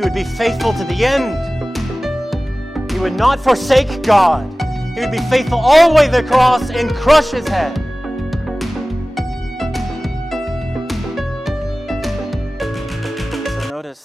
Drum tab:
CP |----------------|----------------|----------------|----------------|
SD |----o-------o---|----o-------o---|----o-------o---|----o-------o---|
BD |o-----o---------|o-----o---o-----|o-----o---------|o-----o---o-----|

CP |----------------|--------xxxxxxxx|
SD |----o-------o---|----o-----------|
BD |o-----o---------|o-----o---------|